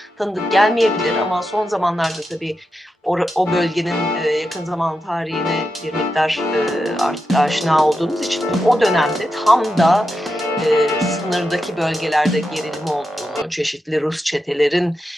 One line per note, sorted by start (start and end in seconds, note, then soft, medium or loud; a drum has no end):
0.36 0.48 G2 medium
0.36 0.48 A#3 medium
0.36 0.48 D4 medium
0.36 0.48 F4 medium
0.36 0.48 A4 medium
0.49 0.68 G2 medium
0.49 0.68 A#3 medium
0.49 0.68 D4 medium
0.49 0.68 F4 medium
0.49 0.68 A4 loud
0.80 0.96 G2 medium
0.80 0.96 A#3 medium
0.80 0.96 D4 medium
0.80 0.96 F4 medium
0.80 0.96 A4 medium
0.80 open hi-hat medium
0.98 1.23 G2 loud
0.98 1.23 A#3 medium
0.98 1.23 D4 medium
0.98 1.23 F4 medium
0.98 1.23 A4 loud
2.04 open hi-hat medium
2.10 open hi-hat soft
2.15 open hi-hat soft
2.22 open hi-hat soft
2.25 open hi-hat soft
2.31 open hi-hat soft
3.28 open hi-hat medium
3.45 3.59 G2 medium
3.45 3.59 A#3 medium
3.45 3.59 D4 medium
3.45 3.59 F4 medium
3.45 3.59 A4 medium
3.89 4.16 G2 medium
3.89 4.16 A#3 medium
3.89 4.16 D4 medium
3.89 4.16 F4 medium
3.89 4.16 A4 loud
4.51 open hi-hat medium
5.31 5.42 G2 medium
5.31 5.42 A#3 medium
5.31 5.42 D4 medium
5.31 5.42 F4 medium
5.31 5.42 A4 medium
5.44 5.63 G2 medium
5.44 5.63 A#3 medium
5.44 5.63 D4 medium
5.44 5.63 F4 medium
5.44 5.63 A4 loud
5.75 open hi-hat medium
5.93 6.07 G2 medium
5.93 6.07 A#3 medium
5.93 6.07 D4 medium
5.93 6.07 F4 medium
5.93 6.07 A4 medium
6.37 6.99 G2 medium
6.37 6.99 A#3 medium
6.37 6.99 D4 medium
6.37 6.99 F4 medium
6.37 6.99 A4 medium
6.68 7.14 G1 medium
6.68 kick loud
6.68 open hi-hat soft
6.86 open hi-hat soft
6.99 open hi-hat medium
7.17 open hi-hat soft
7.30 snare loud
7.30 open hi-hat soft
7.48 7.59 C2 medium
7.48 open hi-hat soft
7.61 7.90 G1 medium
7.61 open hi-hat medium
7.79 kick loud
7.79 cross-stick soft
7.79 open hi-hat soft
7.92 8.51 G1 medium
7.92 open hi-hat soft
8.10 open hi-hat soft
8.13 open hi-hat soft
8.16 open hi-hat soft
8.19 open hi-hat soft
8.23 open hi-hat medium
8.27 open hi-hat soft
8.32 open hi-hat soft
8.36 open hi-hat soft
8.40 8.54 A#3 medium
8.40 8.54 D4 medium
8.40 8.54 F4 medium
8.40 8.54 A4 medium
8.40 open hi-hat soft
8.54 8.83 F1 medium
8.54 snare loud
8.54 open hi-hat soft
8.72 open hi-hat soft
8.84 9.13 D2 medium
8.84 9.11 A#3 medium
8.84 9.11 D4 medium
8.84 9.11 F4 medium
8.84 9.11 A4 loud
8.84 open hi-hat medium
9.03 open hi-hat soft
9.06 open hi-hat soft
9.09 open hi-hat soft
9.12 9.61 G1 loud
9.12 kick loud
9.12 open hi-hat soft
9.16 open hi-hat soft
9.33 open hi-hat soft
9.46 open hi-hat medium
9.64 10.06 G2 medium
9.64 open hi-hat soft
9.77 snare loud
9.77 open hi-hat soft
9.95 open hi-hat soft
10.08 10.37 G1 loud
10.08 open hi-hat medium
10.26 10.37 A#3 medium
10.26 10.37 D4 medium
10.26 10.37 F4 medium
10.26 10.37 A4 medium
10.26 kick loud
10.26 cross-stick soft
10.26 open hi-hat soft
10.39 10.54 D2 medium
10.39 10.57 A#3 loud
10.39 10.57 D4 medium
10.39 10.57 F4 medium
10.39 10.57 A4 loud
10.39 open hi-hat soft
10.57 10.68 G2 loud
10.57 snare soft
10.64 open hi-hat soft
10.70 11.16 G2 loud
10.70 10.85 A#3 medium
10.70 10.85 D4 medium
10.70 10.85 F4 medium
10.70 10.85 A4 medium
10.88 11.13 A#3 loud
10.88 11.13 D4 medium
10.88 11.13 F4 medium
10.88 11.13 A4 loud
10.88 open hi-hat soft
11.01 snare loud
11.01 open hi-hat soft
11.19 11.61 G1 loud
11.19 open hi-hat soft
11.32 cross-stick medium
11.32 open hi-hat medium
11.50 open hi-hat soft
11.63 12.09 G1 loud
11.63 kick loud
11.63 open hi-hat soft
11.81 open hi-hat soft
11.94 open hi-hat medium
12.12 open hi-hat soft
12.25 snare loud
12.25 open hi-hat soft
12.43 12.54 C2 loud
12.43 open hi-hat soft
12.56 12.85 G1 loud
12.56 open hi-hat medium
12.73 kick loud
12.73 cross-stick soft
12.73 open hi-hat soft
12.87 13.42 G1 loud
12.87 open hi-hat soft
13.05 open hi-hat soft
13.18 open hi-hat medium
13.35 13.42 A#3 medium
13.35 13.42 D4 medium
13.35 13.42 F4 medium
13.35 13.42 A4 medium
13.35 open hi-hat soft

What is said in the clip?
tanıdık gelmeyebilir ama son zamanlarda tabii o, o bölgenin yakın zaman tarihine bir miktar artık aşina olduğumuz için o dönemde tam da e, sınırdaki bölgelerde gerilim olduğunu, çeşitli Rus çetelerin